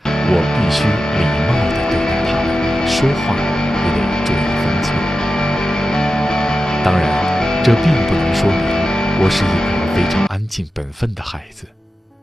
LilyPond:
<<
  \new Staff \with { instrumentName = "Overdriven electric guitar" } { \time 4/4 \key d \major \tempo 4 = 164 <d fis a d'>8 <fis a d'>8 <d fis a d'>8 <fis a d'>8 <d fis a d'>8 <fis a d'>8 <d fis a d'>8 <fis a d'>8 | <e g b e'>8 <g b e'>8 <e g b e'>8 <g b e'>8 <e g b e'>8 <g b e'>8 <e g b e'>8 <g b e'>8 | <g, d g bes d'>8 <g bes d'>8 <g, d g bes d'>8 <g bes d'>8 <g, d g bes d'>8 <g bes d'>8 <d g bes d'>8 <g bes d'>8 | <g, d g bes d'>8 <g bes d'>8 <g, d g bes d'>8 <g bes d'>8 <g, d g bes d'>8 <g bes d'>8 <d g bes d'>8 <g bes d'>8 |
<d fis a d' fis'>4 <d fis a d' fis'>8 <d fis a d' fis'>8 <d fis a d' fis'>4 <d fis a d' fis'>8 <d fis a d' fis'>8 | <e g b e'>4 <e g b e'>8 <e g b e'>8 <e g b e'>4 <e g b e'>8 <e g b e'>8 | <g, d g bes d'>4 <g, d g bes d'>8 <g, d g bes d'>8 <g, d g bes d'>4 <g, d g bes d'>8 <g, d g bes d'>8 | }
  \new Staff \with { instrumentName = "Fingered electric bass" } { \clef bass \time 4/4 \key d \major d,4 d,8 d,8 d,8 d,8 d,8 ees,8 | e,,4 e,,8 e,,8 e,,8 e,,8 e,,8 e,,8 | g,,4 g,,8 g,,8 g,,8 g,,8 g,,8 g,,8 | g,,4 g,,8 g,,8 g,,8 g,,8 g,,8 g,,8 |
d,8 d,8 d,8 d,8 d,8 b,8 d,8 fis,8 | e,,8 e,,8 e,,8 e,,8 e,,8 g,,8 e,,8 a,,8 | g,,8 g,,8 g,,8 g,,8 g,,8 e,8 g,,8 g,8 | }
>>